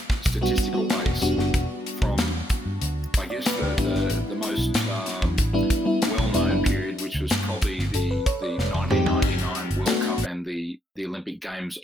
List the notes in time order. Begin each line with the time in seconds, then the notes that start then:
0.10 kick, snare
0.25 B1, kick, closed hi-hat
0.41 G3 B3 D4 F#4
0.58 kick, closed hi-hat
0.73 G3 B3 D4 F#4
0.90 snare, closed hi-hat
1.06 E1, kick
1.21 E1 G3 B3 D4 F#4, closed hi-hat
1.37 F#1 G3 B3 D4 F#4, snare
1.54 E1, kick, closed hi-hat
1.86 closed hi-hat
2.02 B1, kick
2.18 E2, snare, closed hi-hat
2.50 kick, closed hi-hat
2.66 G2
2.82 D2, closed hi-hat
3.14 kick, closed hi-hat
3.30 D5
3.46 B4, snare, closed hi-hat
3.62 D2 G4
3.77 A1 G3 B3 D4 E4, kick, closed hi-hat
3.94 G1, snare
4.09 A1, closed hi-hat
4.43 closed hi-hat
4.58 B1
4.74 A2, snare, closed hi-hat
5.06 snare, closed hi-hat
5.22 E2, kick
5.38 A1, kick, closed hi-hat
5.53 G3 B3 D4 E4
5.70 kick, closed hi-hat
5.85 G3 B3 D4 E4
6.02 snare, closed hi-hat
6.18 B1, kick
6.34 E1 G3 B3 D4 E4, closed hi-hat
6.49 F#1 G3 B3 D4 E4
6.66 G1, kick, closed hi-hat
6.99 closed hi-hat
7.14 D2
7.30 G2, snare, closed hi-hat
7.62 kick, closed hi-hat
7.78 G1, snare
7.94 G1 A4, closed hi-hat
8.11 B4
8.26 C#5, kick, closed hi-hat
8.42 D5
8.58 F1, snare
8.74 F1, high tom
8.90 F2 G#3 C4 D#4 G4, mid tom
9.06 G#3 C4 D#4 G4, floor tom
9.22 G1, kick, crash
9.38 closed hi-hat
9.55 closed hi-hat
9.70 G1, closed hi-hat
9.86 A3 B3 D4 F#4, snare, closed hi-hat, tambourine
10.02 closed hi-hat
10.18 A1, open hi-hat